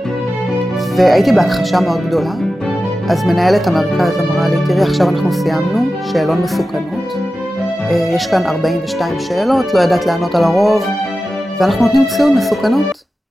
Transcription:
<<
  \new Staff \with { instrumentName = "Violin section" } { \time 3/4 \key d \major \tempo 4 = 139 b'8 a'8 b'8 d''8 fis''8 e''8~ | e''4. r4. | a'8 b'8 a'4 cis''8 d''8~ | d''2 a'8 b'8~ |
\key g \major \tuplet 3/2 { b'4 c''8 b'4 g'8~ } g'8 fis'8 | e'8 e'8 b'4 c''8 e''8~ | \tuplet 3/2 { e''4 fis''8 e''4 cis''8~ } cis''8 b'8 | a'8 a'8 d''4 c''8 b'8~ |
\tuplet 3/2 { b'4 d''8 } g''8 e''8 d''8 d''8 | e''2 b'8 d''8 | }
  \new Staff \with { instrumentName = "Nylon-string guitar" } { \time 3/4 \key d \major <b, fis b d' fis' b'>8 r8 <b d' fis' b'>8 <b d' fis' b'>8 <b d' fis' b'>8 <b d' fis' b'>8 | <e g e' g' b'>8 r8 <g e' g' b'>8 <g e' g' b'>8 <g e' g' b'>8 <g e' g' b'>8 | <a, e g cis' g' a'>8 r8 <g cis' g' a'>8 <g cis' g' a'>8 <g cis' g' a'>8 <g cis' g' a'>8 | <d a d' fis' a'>8 r8 <a d' fis' a'>8 <a d' fis' a'>8 <a d' fis' a'>8 <a d' fis' a'>8 |
\key g \major <g d' g' b'>8 r8 <g d' g' b'>8 r8 <g d' g' b'>8 <g d' g' b'>8 | <c e g c' e' c''>8 r8 <g c' e' c''>8 <g c' e' c''>8 <g c' e' c''>8 <g c' e' c''>8 | <a, e a cis' e' cis''>8 r8 <a cis' e' cis''>8 <a cis' e' cis''>8 <a cis' e' cis''>8 <a cis' e' cis''>8 | <d a d' fis' a'>8 r8 <a d' fis' a'>8 <a d' fis' a'>8 <a d' fis' a'>8 <a d' fis' a'>8 |
<g d' g' b'>8 r8 <g d' g' b'>8 <g d' g' b'>8 <g d' g' b'>8 r8 | <a, e g cis' g' a'>8 r8 <g cis' g' a'>8 <g cis' g' a'>8 <g cis' g' a'>8 <g cis' g' a'>8 | }
  \new Staff \with { instrumentName = "Harp" } { \clef bass \time 3/4 \key d \major b,8 fis8 b8 d'8 b8 fis8 | e8 g8 b8 e'8 b8 g8 | a,8 g8 a8 cis'8 a8 g8 | d8 fis8 a8 d'8 a8 fis8 |
\key g \major r2. | r2. | r2. | r2. |
r2. | r2. | }
>>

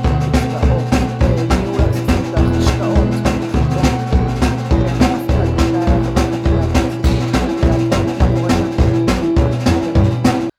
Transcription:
<<
  \new Staff \with { instrumentName = "Steel-string acoustic guitar" } { \time 4/4 \key a \mixolydian \tempo 4 = 206 <d a c' fis'>8 <a c' fis'>8 <d a c' fis'>8 <a c' fis'>8 <d a c' fis'>8 <a c' fis'>8 <d a c' fis'>8 <a c' fis'>8 | <a, e g cis' e'>8 <g cis' e'>8 <e g cis' e'>8 <g cis' e'>8 <a, e g cis' e'>8 <g cis' e'>8 <e g cis' e'>8 <g cis' e'>8 | <e, b, e gis d' e'>8 <e gis d' e'>8 <e gis d' e'>8 <e gis d' e'>8 <e, b, e gis d' e'>8 <e gis d' e'>8 <e gis d' e'>8 <e gis d' e'>8 | <d a c' fis'>8 <a c' fis'>8 <d a c' fis'>8 <a c' fis'>8 <d a c' fis'>8 <a c' fis'>8 <d a c' fis'>8 <a c' fis'>8 |
<a, e g cis' e'>8 <g cis' e'>8 <e g cis' e'>8 <g cis' e'>8 <a, e g cis' e'>8 <g cis' e'>8 <e g cis' e'>8 <g cis' e'>8 | <a, e g cis' e'>8 <g cis' e'>8 <e g cis' e'>8 <g cis' e'>8 <a, e g cis' e'>8 <g cis' e'>8 <e g cis' e'>8 <g cis' e'>8 | <a, e g cis' e'>8 <g cis' e'>8 <e g cis' e'>8 <g cis' e'>8 <a, e g cis' e'>8 <g cis' e'>8 <e g cis' e'>8 <g cis' e'>8 | <a, e g cis' e'>8 <g cis' e'>8 <e g cis' e'>8 <g cis' e'>8 <a, e g cis' e'>8 <g cis' e'>8 <e g cis' e'>8 <g cis' e'>8 |
<a, e g cis' e'>8 <g cis' e'>8 <e g cis' e'>8 <g cis' e'>8 <a, e g cis' e'>8 <g cis' e'>8 <e g cis' e'>8 <g cis' e'>8 | }
  \new Staff \with { instrumentName = "Upright bass" } { \clef bass \time 4/4 \key a \mixolydian d,4. r8 c,8 r8 b,,8 r8 | a,,8 r8 a,,8 r8 g,,8 r8 fis,,8 r8 | e,,4. r8 b,,8 r8 cis,8 r8 | d,4. r8 a,,4. r8 |
a,,4. r8 e,,4. r8 | a,,4. r8 e,,4. r8 | a,,8 r8 b,,8 r8 a,,8 r8 g,,8 r8 | a,,8 r8 fis,,8 r8 g,,8 r8 a,,8 r8 |
cis,8 r8 e,8 r8 g,8 r8 b,8 r8 | }
  \new DrumStaff \with { instrumentName = "Drums" } \drummode { \time 4/4 <bd sn>8 sn8 <hhp bd sn>8 sn16 sn16 <bd sn>8 sn16 sn16 <hhp bd sn>8 sn8 | <bd sn>8 sn8 <hhp bd sn>8 sn16 sn16 <bd sn>8 sn8 <hhp bd sn>8 sn8 | <bd sn>8 sn16 sn16 <hhp bd sn>8 sn16 sn16 <bd sn>8 sn8 <hhp bd sn>8 sn16 sn16 | <bd sn>8 sn16 sn16 <hhp bd sn>8 sn16 sn16 <bd sn>8 sn16 sn16 <hhp bd sn>8 sn16 sn16 |
<bd sn>8 sn16 sn16 <hhp bd sn>8 sn8 <bd sn>8 sn8 <hhp bd sn>8 sn16 sn16 | <bd sn>8 sn8 <hhp bd sn>8 sn8 <bd sn>8 sn16 sn16 <hhp bd sn>8 sn8 | <cymc bd sn>8 sn16 sn16 <hhp sn>8 sn16 sn16 <bd sn>16 sn16 sn8 <hhp sn>8 sn16 sn16 | <bd sn>8 sn16 sn16 <hhp sn>8 sn16 sn16 <bd sn>16 sn16 sn8 <hhp sn>8 sn8 |
<bd sn>8 sn16 sn16 <hhp sn>8 sn8 <bd sn>16 sn16 sn8 <hhp sn>8 sn8 | }
>>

